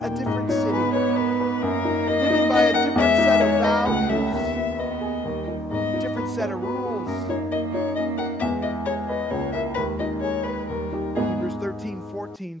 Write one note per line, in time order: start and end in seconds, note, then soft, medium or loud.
0.00 0.22 D#2 medium
0.00 0.20 A#2 soft
0.00 0.11 A#3 soft
0.00 0.29 D#4 soft
0.00 0.29 G4 soft
0.00 0.29 A#4 soft
0.00 0.26 G5 medium
0.11 0.26 A#3 soft
0.26 1.58 G#2 medium
0.26 1.64 B3 medium
0.26 0.34 D#5 loud
0.49 0.85 D#4 medium
0.49 0.71 C#5 medium
0.72 1.08 G#4 medium
0.72 0.93 B4 loud
0.93 1.31 B4 medium
0.93 1.18 C#5 loud
1.16 1.40 A#4 soft
1.16 1.63 B4 medium
1.40 1.62 B4 medium
1.62 2.92 F#2 medium
1.62 2.96 A#3 medium
1.62 2.09 A#4 loud
1.85 2.20 D#4 medium
2.07 2.43 A#4 medium
2.07 2.52 D#5 loud
2.30 2.65 D#4 medium
2.52 2.74 C#4 medium
2.52 2.74 D#5 loud
2.74 2.96 A#4 medium
2.74 2.82 F#5 loud
2.96 3.83 E2 loud
2.96 3.88 G#3 medium
2.96 3.42 E5 loud
3.18 3.54 D#4 medium
3.41 3.77 G#4 medium
3.41 3.65 C#5 loud
3.64 3.87 B4 medium
3.64 3.87 D#5 loud
3.86 4.31 C#2 medium
3.86 4.35 A3 medium
3.86 4.11 F#5 loud
4.09 4.30 C#4 soft
4.09 4.30 A4 medium
4.09 4.32 E5 medium
4.32 5.22 D#2 medium
4.32 4.79 B3 medium
4.32 4.81 E5 medium
4.55 4.92 B3 soft
4.79 5.26 B3 medium
4.79 5.15 B4 soft
4.79 5.48 D#5 medium
5.01 5.24 G#4 medium
5.25 5.70 D#2 medium
5.25 5.51 G3 medium
5.48 5.68 D#4 soft
5.48 5.69 A#4 soft
5.71 7.02 G#2 medium
5.71 6.14 B3 medium
5.71 6.13 D#5 medium
5.94 6.30 D#4 soft
6.16 6.61 B3 medium
6.16 6.24 B4 medium
6.16 6.53 B4 soft
6.39 6.75 G#4 medium
6.39 6.47 C#5 medium
6.61 7.09 B3 medium
6.61 6.84 F#4 soft
6.61 7.05 B4 medium
6.85 7.07 G#4 soft
7.06 8.37 F#2 medium
7.06 7.52 A#3 medium
7.06 7.16 A#4 medium
7.29 7.65 D#4 soft
7.29 7.37 C#5 medium
7.51 7.96 A#3 medium
7.51 7.87 A#4 soft
7.51 7.59 D#5 medium
7.73 8.10 D#4 medium
7.73 7.95 C#5 medium
7.96 8.40 A#3 medium
7.96 8.19 C#4 soft
7.96 8.04 D#5 medium
8.18 8.41 A#4 medium
8.18 8.26 F#5 medium
8.40 9.29 E2 medium
8.40 9.29 G#3 medium
8.40 8.48 E5 loud
8.62 8.99 E4 medium
8.62 8.70 D#5 medium
8.86 9.22 G#4 medium
8.86 8.94 C#5 loud
9.08 9.31 B4 medium
9.08 9.32 D#5 medium
9.31 9.75 C#2 medium
9.31 9.79 A#3 medium
9.31 9.52 C#5 medium
9.52 9.74 E4 soft
9.52 9.74 A#4 medium
9.52 9.60 E5 medium
9.74 10.66 D#2 medium
9.74 10.70 G#3 medium
9.74 9.82 B4 loud
9.99 10.36 D#4 soft
9.99 10.07 D#5 medium
10.21 10.60 G#4 soft
10.21 10.45 C#5 medium
10.43 10.67 B4 medium
10.43 10.69 B4 soft
10.67 11.15 D#2 medium
10.67 10.95 G3 medium
10.67 11.14 A#4 medium
10.92 11.14 D#4 soft
10.92 11.14 G4 soft
11.15 11.43 G#2 medium
11.15 11.43 G#3 soft
11.15 11.42 B3 medium
11.15 11.43 B3 medium
11.15 11.43 D#4 soft
11.15 11.42 G#4 medium
11.15 11.43 G#4 medium
11.15 11.43 D#5 medium